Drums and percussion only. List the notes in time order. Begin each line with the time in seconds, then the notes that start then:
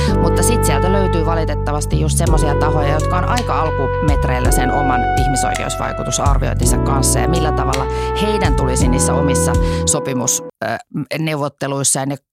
2.27 kick, closed hi-hat
3.00 closed hi-hat
3.37 finger snap, closed hi-hat
4.08 kick, closed hi-hat
4.45 kick, closed hi-hat
5.17 kick, closed hi-hat
5.55 finger snap, closed hi-hat
6.26 kick, closed hi-hat
6.63 kick, closed hi-hat
7.36 closed hi-hat
7.73 finger snap, closed hi-hat
8.44 kick, closed hi-hat
8.82 kick, closed hi-hat
9.54 kick, closed hi-hat